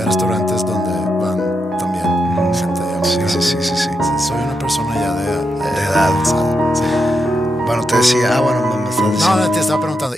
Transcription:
<<
  \new Staff \with { instrumentName = "Upright piano" } { \time 6/8 \key cis \mixolydian \tempo 4. = 61 << { gis''4 r2 | gis''4 r2 | \key ees \minor bes''4 r2 | bes''4 r2 |
b''4 r8 ces'''4 r8 | } \\ { r8 dis''8 gis''8 dis''8 b'8 gis''8 | r8 cis''8 gis''8 cis''8 gis'8 gis''8 | r8 f''8 bes''8 f''8 aes'8 bes''8 | r8 ees''8 bes''8 ees''8 ges'8 bes''8 |
r8 dis''8 b''8 r8 ees''8 ces'''8 | } >> }
  \new Staff \with { instrumentName = "Upright piano" } { \clef bass \time 6/8 \key cis \mixolydian fis,8 fis8 dis'8 fis8 dis'4 | eis,8 eis8 cis'8 eis8 cis'4 | \key ees \minor d,8 d4 d4 r8 | ees,8 bes,8 ees'8 bes,8 ees'4 |
b,8 dis'4 aes,8 ees'4 | }
>>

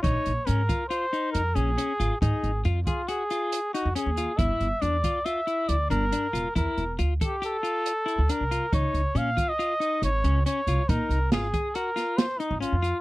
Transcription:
<<
  \new Staff \with { instrumentName = "Trumpet" } { \time 5/4 \key bes \minor \tempo 4 = 138 des''4 bes'4 c''4 bes'8 aes'4. | aes'4 r8 f'8 aes'4. ges'8 aes'4 | e''4 d''4 e''4 d''8 bes'4. | bes'4 r8 g'8 a'2 bes'4 |
des''4 f''8. ees''4~ ees''16 des''4 des''4 | bes'4 aes'4 bes'4 c''8 ees'8 f'4 | }
  \new Staff \with { instrumentName = "Clean electric guitar" } { \time 5/4 \key bes \minor ees'4 des'8 f'8 f'8 ees'4 des'8 des'8 f'8 | ees'4 f'8 aes'8 ges'8 f'4 ees'8 des'8 f'8 | e'4 d'8 f'8 f'8 e'4 d'8 d'8 f'8 | e'4 f'8 a'8 g'8 f'4 e'8 d'8 f'8 |
ees'4 des'8 f'8 f'8 ees'4 des'8 des'8 f'8 | ees'4 f'8 aes'8 ges'8 f'4 ees'8 des'8 f'8 | }
  \new Staff \with { instrumentName = "Upright bass" } { \clef bass \time 5/4 \key bes \minor bes,,16 r16 bes,,16 r16 aes,8 r4. f,8 bes,,8 r8 aes,,16 r16 | aes,16 r16 aes,,8 f,8 r2 r16 f,16 r16 ees,8 r16 | g,,16 r16 g,,16 r16 e,8 r4. d,8 g,,8 r8 e,,16 r16 | e,16 r16 e,,8 d,8 r2 r16 d,16 r16 c,8 r16 |
des,16 r16 des,16 r16 bes,8 r4. aes,,8 des,8 r8 c,16 r16 | bes,16 r16 c,8 aes,,8 r2 r16 aes,,16 r16 f,8 r16 | }
  \new DrumStaff \with { instrumentName = "Drums" } \drummode { \time 5/4 <hh bd>8 hh8 hh8 <hh bd>8 hh8 hh8 hh8 hh8 hh8 hh8 | <hh bd>8 hh8 hh8 <hh bd>8 hh8 hh8 hh8 hh8 hh8 hh8 | <hh bd>8 hh8 hh8 <hh bd>8 hh8 hh8 hh8 hh8 hh8 hh8 | <hh bd>8 hh8 hh8 <hh bd>8 hh8 hh8 hh8 hh8 hh8 hh8 |
<hh bd>8 hh8 hh8 <hh bd>8 hh8 hh8 hh8 hh8 hh8 hh8 | <hh bd>8 hh8 <hh sn>8 <hh bd>8 hh8 <hh sn>8 <hh sn>8 hh8 hh8 hh8 | }
>>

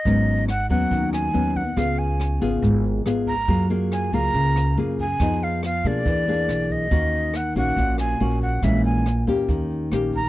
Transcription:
<<
  \new Staff \with { instrumentName = "Flute" } { \time 4/4 \key gis \minor \tempo 4 = 140 dis''4 fis''8 fis''4 gis''4 fis''8 | eis''8 gis''4 r2 ais''8~ | ais''8 r8 gis''8 ais''4. r8 gis''8~ | gis''8 f''8 f''8 d''2 dis''8~ |
dis''4 fis''8 fis''4 gis''4 fis''8 | e''8 gis''4 r2 ais''8 | }
  \new Staff \with { instrumentName = "Nylon-string guitar" } { \time 4/4 \key gis \minor << { <fis b cis'>4 r8 <fis b cis'>4. <fis b cis'>8 r8 | <b eis' gis'>4. <b eis' gis'>4. <b eis' gis'>8 r8 | <ais eis' gis'>8 <ais eis' gis'>4 <ais eis' gis'>4. <ais eis' gis'>8 r8 | <ces' ees' aes'>4 r8 <ais d' aes'>4 <ais d' gis'>4. |
<ais cis' fis'>4 r8 <ais cis' fis'>4. <ais cis' fis'>4 | <e gis cis'>4 r8 <ais cis' g'>4. <ais cis' g'>8 r8 | } \\ { gis,2 dis2 | cis2 gis,2 | fis2 cis2 | f2 e2 |
dis2 ais,2 | ais,2 dis2 | } >> }
  \new Staff \with { instrumentName = "Upright bass" } { \clef bass \time 4/4 \key gis \minor gis,,4. dis,8 dis,4 dis,4 | cis,4. gis,,8 gis,,4 gis,,4 | fis,4. cis,8 cis,4 fis,4 | f,4. ces8 e,4 b,,4 |
dis,4. ais,,8 ais,,4 ais,,4 | ais,,4. e,8 dis,4 ais,,4 | }
  \new DrumStaff \with { instrumentName = "Drums" } \drummode { \time 4/4 <hh bd>8 hh8 <hh ss>8 <hh bd>8 <hh bd>8 <hh ss>8 hh8 <hh bd>8 | <hh bd ss>8 hh8 <hh ss>8 <hh bd>8 <hh bd>8 hh8 <hh ss>8 <hh bd>8 | <hh bd>8 hh8 <hh ss>8 <hh bd>8 <hh bd>8 <hh ss>8 hh8 <hh bd>8 | <hh bd ss>8 hh8 <hh ss>8 <hh bd>8 <hh bd>8 hh8 <hh ss>8 <hh bd>8 |
<hh bd>8 hh8 <hh ss>8 <hh bd>8 <hh bd>8 <hh ss>8 hh8 <hh bd>8 | <hh bd ss>8 hh8 <hh ss>8 <hh bd>8 <hh bd>8 hh8 <hh ss>8 <hh bd>8 | }
>>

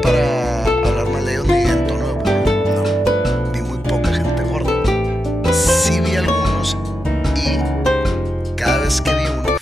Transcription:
<<
  \new Staff \with { instrumentName = "Hollow-body jazz guitar" } { \time 4/4 \key g \mixolydian \tempo 4 = 150 b'4. a'2 f'8 | \key c \major e'4. g'8 a'4. b'8~ | b'4. r2 a'8 | g'4. b'8 c''4. des''8~ |
des''4. r2 c''8~ | c''4. d''4 ees''4 d''8 | }
  \new Staff \with { instrumentName = "Grand piano" } { \time 4/4 \key g \mixolydian a'8 r4. b'2~ | \key c \major b'8 a'16 d''16 e''2 a'4~ | a'8 r2 d'4.~ | d'8 r8 d'4. a4.~ |
a8 r2 cis'16 fis''16 gis'4~ | gis'4 r2. | }
  \new Staff \with { instrumentName = "Nylon-string guitar" } { \time 4/4 \key g \mixolydian << { <a d' f'>4. <b f' a'>4 <b f' a'>4. | \key c \major <e b d'>4. <e b d'>4 <e b d'>4 <f a d'>8~ | <f a d'>4. <aes d' f'>4 <gis d' f'>4 <c' g' b'>8~ | <c' g' b'>4. <c' g' b'>4 <c' g'>4 <e bes ees'>8~ |
<e bes ees'>4. <e ais dis'>4 <e ais dis'>4 <gis dis' g'>8~ | <gis dis' g'>4. <aes ees' g'>4 <aes ees' g'>4 <c' f' a'>8 | } \\ { b,2 g2 | c2 g,2 | b,2 e2 | a2 e2 |
fis,2 cis2 | f2 c2 | } >> }
  \new Staff \with { instrumentName = "Fingered electric bass" } { \clef bass \time 4/4 \key g \mixolydian b,,8 r8 b,,4 g,,4. g,,8 | \key c \major c,4. g,8 g,8 g,4. | b,,4. b,,8 e,8 b,,4. | a,,4. e,8 e,8 e,4. |
fis,,4. cis,8 cis,8 cis,4. | f,,4. c,8 c,8 c,4. | }
  \new DrumStaff \with { instrumentName = "Drums" } \drummode { \time 4/4 <hh bd ss>8 hh8 hh8 <hh bd>8 <hh bd ss>8 hh8 hh8 <hh bd>8 | <hh bd ss>8 hh8 hh8 <hh bd ss>8 <hh bd>8 hh8 <hh ss>8 <hh bd>8 | <hh bd ss>8 hh8 hh8 <hh bd>8 <hh bd ss>8 hh8 hh8 <hh bd>8 | <hh bd ss>8 hh8 hh8 <hh bd ss>8 <hh bd>8 hh8 <hh ss>8 <hh bd>8 |
<hh bd ss>8 hh8 hh8 <hh bd>8 <hh bd ss>8 hh8 hh8 <hh bd>8 | <hh bd ss>8 hh8 hh8 <hh bd ss>8 <hh bd>8 hh8 <hh ss>8 <hh bd>8 | }
>>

